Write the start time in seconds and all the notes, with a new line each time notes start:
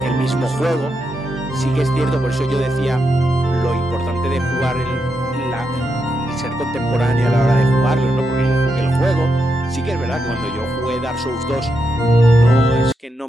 0.04 D2 D3 A5
0.16 D5
0.28 F4
0.40 A5
0.52 A3 D5
0.64 F4
0.77 A3
0.89 A5
1.01 G1 G2 A#5
1.13 D5
1.25 G4
1.37 A#5
1.49 C2 C3 C6
1.62 E5
1.74 G4
1.86 C6
1.98 G3 E5
2.11 G4
2.23 G3
2.35 C6
2.47 G3 E5
2.60 G4
2.72 G3
2.85 C6
2.97 F1 F2 F5
3.20 C6
3.44 A4
3.68 C6
3.91 A#5
4.15 C6
4.38 E1 E2 G5
4.61 C6
4.86 C5
5.09 C6
5.21 C4
5.33 A#5
5.56 C6
5.68 C4
5.80 D1 D2 F5
6.03 A#5
6.27 D5
6.51 A#5
6.75 A#1 A#2 F5
6.99 A5
7.23 C2 C3 F5
7.47 A5
7.71 C5
7.96 A5
8.19 C2 C3 E5
8.43 G5
8.68 F1 F2 F5
8.92 A5
9.15 C5
9.39 A5
9.63 G5
9.87 A5
10.11 E1 E2 G5
10.35 C6
10.58 C5
10.82 C6
11.06 A#5
11.28 C6
11.52 D1 D2 F5
11.76 A#5
11.98 A#1 A#2 F5
12.22 A5
12.46 C2 C3 E5
12.70 A5